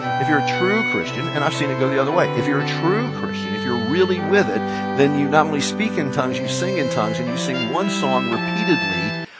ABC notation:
X:1
M:3/4
L:1/16
Q:1/4=58
K:G
V:1 name="Violin"
g2 f2 e2 c2 B2 A2 | A4 G6 z2 | [K:C] c4 d f e2 a4 |]
V:2 name="Pipe organ"
[DB]4 [CEA]4 [CDF]4 | z4 [B,DG]4 [B,DG]4 | [K:C] z4 [EG]4 [EG]4 |]
V:3 name="Pipe organ" clef=bass
B,,4 C,4 D,4 | G,,12 | [K:C] C,2 E,2 F,2 G,2 F,2 E,2 |]
V:4 name="Cello" clef=bass
B,,4 C,4 D,4 | G,,12 | [K:C] C,2 E,2 F,2 G,2 F,2 E,2 |]